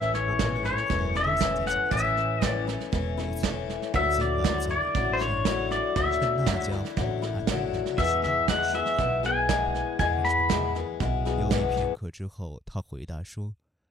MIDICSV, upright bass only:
0, 0, Header, 1, 2, 480
1, 0, Start_track
1, 0, Key_signature, 3, "major"
1, 0, Tempo, 505051
1, 1823, Time_signature, 4, 2, 24, 8
1, 11368, End_track
2, 0, Start_track
2, 0, Title_t, "Upright bass"
2, 0, Program_c, 0, 32
2, 0, Note_on_c, 0, 33, 86
2, 680, Note_off_c, 0, 33, 0
2, 859, Note_on_c, 0, 28, 76
2, 1642, Note_off_c, 0, 28, 0
2, 1822, Note_on_c, 0, 33, 81
2, 2604, Note_off_c, 0, 33, 0
2, 2783, Note_on_c, 0, 28, 75
2, 3564, Note_off_c, 0, 28, 0
2, 3748, Note_on_c, 0, 38, 81
2, 4527, Note_off_c, 0, 38, 0
2, 4707, Note_on_c, 0, 33, 76
2, 5486, Note_off_c, 0, 33, 0
2, 5668, Note_on_c, 0, 38, 83
2, 6447, Note_off_c, 0, 38, 0
2, 6627, Note_on_c, 0, 33, 80
2, 7406, Note_off_c, 0, 33, 0
2, 7584, Note_on_c, 0, 40, 81
2, 8364, Note_off_c, 0, 40, 0
2, 8543, Note_on_c, 0, 35, 76
2, 9324, Note_off_c, 0, 35, 0
2, 9499, Note_on_c, 0, 40, 87
2, 10281, Note_off_c, 0, 40, 0
2, 10462, Note_on_c, 0, 35, 79
2, 11241, Note_off_c, 0, 35, 0
2, 11368, End_track
0, 0, End_of_file